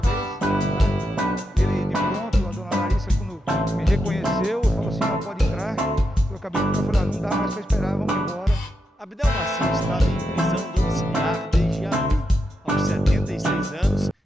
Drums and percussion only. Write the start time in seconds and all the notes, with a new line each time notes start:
0.03 kick, closed hi-hat, cabasa
0.41 closed hi-hat, cabasa
0.60 closed hi-hat, cabasa
0.80 kick, cross-stick, closed hi-hat
1.00 cabasa
1.18 closed hi-hat, cabasa
1.37 closed hi-hat, cabasa
1.57 kick, closed hi-hat, cabasa
1.95 closed hi-hat, cabasa
2.14 closed hi-hat
2.33 kick, cross-stick, closed hi-hat
2.53 cabasa
2.72 closed hi-hat, cabasa
2.90 kick, closed hi-hat
3.10 kick, closed hi-hat, cabasa
3.48 closed hi-hat, cabasa
3.67 closed hi-hat, cabasa
3.87 kick, cross-stick, closed hi-hat
4.06 cabasa
4.25 closed hi-hat, cabasa
4.44 closed hi-hat, cabasa
4.63 kick, closed hi-hat, cabasa
5.02 closed hi-hat, cabasa
5.21 closed hi-hat
5.39 kick, cross-stick, closed hi-hat
5.59 cabasa
5.78 closed hi-hat, cabasa
5.97 kick, closed hi-hat
6.17 kick, closed hi-hat, cabasa
6.55 closed hi-hat, cabasa
6.74 closed hi-hat, cabasa
6.94 kick, cross-stick, closed hi-hat
7.12 cabasa
7.30 closed hi-hat, cabasa
7.50 closed hi-hat, cabasa
7.70 kick, closed hi-hat, cabasa
8.08 closed hi-hat, cabasa
8.28 closed hi-hat
8.47 kick, crash
9.24 kick, crash, cabasa
9.62 closed hi-hat, cabasa
9.81 closed hi-hat, cabasa
10.00 kick, cross-stick, closed hi-hat
10.19 cabasa
10.38 closed hi-hat, cabasa
10.57 closed hi-hat, cabasa
10.76 kick, closed hi-hat, cabasa
11.15 closed hi-hat, cabasa
11.33 closed hi-hat
11.53 kick, cross-stick, closed hi-hat
11.72 cabasa
11.92 closed hi-hat, cabasa
12.10 kick, closed hi-hat
12.30 kick, closed hi-hat, cabasa
12.69 closed hi-hat, cabasa
12.87 closed hi-hat, cabasa
13.06 kick, cross-stick, closed hi-hat
13.26 cabasa
13.44 closed hi-hat, cabasa
13.63 closed hi-hat, cabasa
13.83 kick, closed hi-hat, cabasa